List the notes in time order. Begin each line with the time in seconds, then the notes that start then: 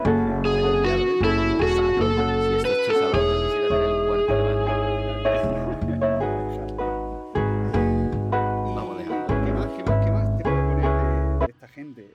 0.05 F#1 C#4 F#4 G#4 A4
0.45 G#4
0.63 C#4 F#4 A4
0.84 F#4
1.21 F#1 C#4 E4 F#4 G#4 A4
1.59 E1 C#4 F#4 G#4 A4
1.97 F#1 A4
2.17 C#4 F#4 A4
2.65 B4
2.90 A4
2.95 C#4 F#4
3.13 E1 D#4 E4 G#4 C#5
3.70 E1 D#4 E4 C#5
4.28 G#1 D#4 E4 G#4 C#5
4.66 D#4 E4 G#4 C#5
5.25 D#4 E4 G#4 C#5
5.43 E1
5.82 F#1
6.01 D#4 E4 C#5
6.20 G#1 D#4 F#4 G#4 B4
6.78 D#4 F#4 B4
7.35 G#1 D#4 F#4 G#4 B4
7.74 F#1 D#4 F#4 G#4 B4
8.12 G#1
8.32 D#4 F#4 G#4 B4
9.10 D#4 F#4 B4
9.29 G#1 C#4 E4 G#4 B4
9.87 G#1 C#4 E4 B4
10.45 C#2 C#4 E4 G#4 B4
10.83 C#4 E4 G#4 B4
11.41 C#4 E4 G#4 B4